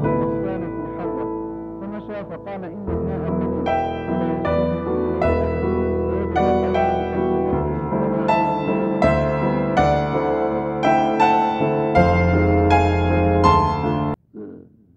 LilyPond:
<<
  \new Staff \with { instrumentName = "Grand piano" } { \time 3/4 \key a \minor \tempo 4 = 79 <e' b'>4 <e' a'>4 r4 | \key d \mixolydian r4 <e'' g''>4 <b' d''>4 | <b' e''>4. <d'' fis''>8 <e'' g''>4 | r4 <e'' a''>4 <c'' e''>4 |
<d'' fis''>4. <e'' g''>8 <fis'' a''>4 | \key f \mixolydian <c'' f''>4 <f'' aes''>4 <a'' c'''>4 | }
  \new Staff \with { instrumentName = "Grand piano" } { \time 3/4 \key a \minor <a,, c a b>2. | \key d \mixolydian <e,, e,>8 <e fis b e'>4 <e fis b e'>8 e,8 <e a b fis'>8 | <e,, e,>8 <e g b fis'>4 <e g b fis'>4 <e g b fis'>8 | d,8 <g a c' e'>4 <g a c' e'>8 d,8 <g b c' e'>8 |
d,8 <d a c' e'>4 <d a c' e'>4 <d a c' e'>8 | \key f \mixolydian <f,, f,>8 <ees aes c' f'>4 <ees aes c' f'>8 d,8 <d a d' f'>8 | }
>>